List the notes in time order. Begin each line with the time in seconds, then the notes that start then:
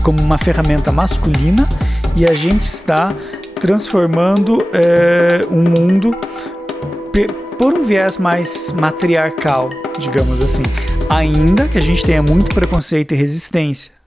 Already playing: A5
0.08 closed hi-hat
0.18 E1, closed hi-hat, low woodblock
0.31 shaker
0.41 finger snap, kick, snare, closed hi-hat, low woodblock
0.54 snare, high bongo, shaker
0.64 D1, closed hi-hat, low woodblock
0.78 high bongo, shaker
0.86 kick, closed hi-hat, low woodblock
1.01 closed hi-hat, high woodblock, shaker
1.11 E1, closed hi-hat, high bongo, low woodblock
1.24 kick, low conga, shaker
1.34 finger snap, kick, snare, closed hi-hat, low woodblock
1.47 shaker
1.57 E1, closed hi-hat, low woodblock
1.71 closed hi-hat, low conga, shaker
1.81 kick, closed hi-hat, low woodblock
1.94 closed hi-hat, shaker
2.04 E1, closed hi-hat, high bongo, low conga, low woodblock
2.17 closed hi-hat, shaker
2.27 finger snap, closed hi-hat, high woodblock, low woodblock
2.40 closed hi-hat, shaker
2.50 D1, closed hi-hat, high bongo, low woodblock
2.63 closed hi-hat, shaker
2.74 E4, high bongo
2.97 G4, closed hi-hat
3.10 G4, high bongo, low conga
3.22 B4
3.33 B5, high bongo, high woodblock
3.44 closed hi-hat
3.57 closed hi-hat, high bongo
3.80 high bongo
3.90 closed hi-hat, low woodblock
4.13 high bongo
4.36 A4, closed hi-hat, high bongo
4.60 high bongo, high woodblock
4.83 closed hi-hat, high bongo
4.96 low conga
5.19 high bongo
5.30 closed hi-hat, low woodblock
5.43 closed hi-hat, high bongo
5.66 high bongo
5.76 closed hi-hat, low conga
5.89 high bongo, high woodblock
6.12 low woodblock
6.23 closed hi-hat, high bongo, low woodblock
6.36 low woodblock
6.46 high bongo
6.69 closed hi-hat, high bongo
6.82 low conga
6.92 high bongo
7.16 closed hi-hat, high woodblock
7.29 closed hi-hat, high bongo
7.52 high bongo
7.62 closed hi-hat, low woodblock
7.75 high bongo
7.99 high bongo
8.09 closed hi-hat
8.32 high bongo
8.45 high woodblock
8.55 closed hi-hat, high bongo
8.68 low conga
8.78 high bongo
9.02 closed hi-hat, high bongo, low woodblock
9.15 closed hi-hat
9.38 high bongo
9.48 closed hi-hat, low conga
9.61 high bongo
9.71 high woodblock
9.84 high bongo, low woodblock
9.95 closed hi-hat, low woodblock
10.08 high bongo, low woodblock
10.18 kick, closed hi-hat, crash, high bongo, shaker
10.31 closed hi-hat
10.41 E1 G4, closed hi-hat, shaker
10.54 G4, high bongo, low conga, shaker
10.64 finger snap, kick, snare, closed hi-hat, shaker
10.78 finger snap, high bongo, high woodblock, shaker
10.87 E1, closed hi-hat
11.01 closed hi-hat, high bongo, shaker
11.10 kick, closed hi-hat, shaker
11.24 closed hi-hat, high bongo
11.34 E1, closed hi-hat, low woodblock, shaker
11.47 shaker
11.57 finger snap, kick, snare, closed hi-hat, high bongo, shaker
11.71 snare
11.81 E1 A4, closed hi-hat, high bongo
11.94 shaker
12.03 kick, closed hi-hat, high bongo, high woodblock, shaker
12.17 closed hi-hat
12.27 E1, closed hi-hat, high bongo, shaker
12.40 low conga, shaker
12.50 finger snap, kick, snare, closed hi-hat, shaker
12.64 finger snap, high bongo, shaker
12.74 E1, closed hi-hat, low woodblock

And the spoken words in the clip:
como uma ferramenta masculina e a gente está transformando é, um mundo por um viés mais matriarcal, digamos assim. Ainda que a gente tenha muito preconceito e resistência.